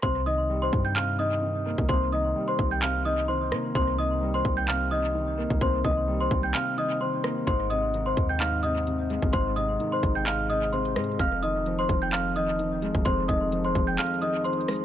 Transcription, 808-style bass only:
\new Staff \with { instrumentName = "808-style bass" } { \clef bass \time 4/4 \key c \minor \tempo 4 = 129 c,4. g,2~ g,16 c,16 | c,4 r8 c,2 c8 | c,4. c,2~ c,16 c,16 | c,8 c,4 c,8 r2 |
aes,,4. ees,2~ ees,16 aes,,16 | aes,,4 r8 aes,,2 aes,8 | f,,4. f,,2~ f,,16 f,,16 | f,,8 f,,4 f,,8 r2 | }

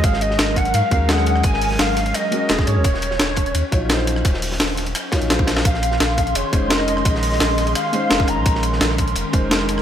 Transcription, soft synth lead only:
\new Staff \with { instrumentName = "Soft synth lead" } { \time 4/4 \key bes \minor \tempo 4 = 171 f''8 ees''4 ges''8 f''4 ges''4 | aes''4 f''4 ees''4. des''8~ | des''2.~ des''8 r8 | r1 |
f''2 des''4 ees''4 | ees''2 f''4. bes''8~ | bes''8 r2. r8 | }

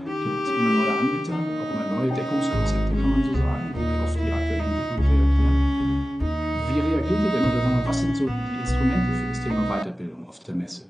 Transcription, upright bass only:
\new Staff \with { instrumentName = "Upright bass" } { \clef bass \time 6/8 \key gis \minor \tempo 4. = 49 r2. | gis,,4 cis,16 r16 dis,4. | cis,4 cis,16 r16 dis,4. | ais,,4 ais,,16 r16 b,,4. | }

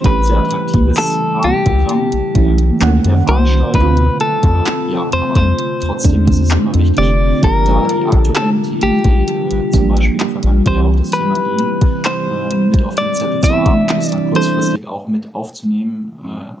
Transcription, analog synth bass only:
\new Staff \with { instrumentName = "Analog synth bass" } { \clef bass \time 4/4 \key c \major \tempo 4 = 65 a,,8 r16 cis,16 r8 cis,16 cis,16 r16 b,,16 b,,8 ees,16 ges,16 c,8 | d,8 r16 f,16 r8 f,16 f,16 r16 e,16 e,8. f,16 f,,8 | g,,8 r16 bes,,16 r8 bes,,16 bes,,16 r16 a,,16 a,,8 r16 bes,,16 c,8 | r1 | }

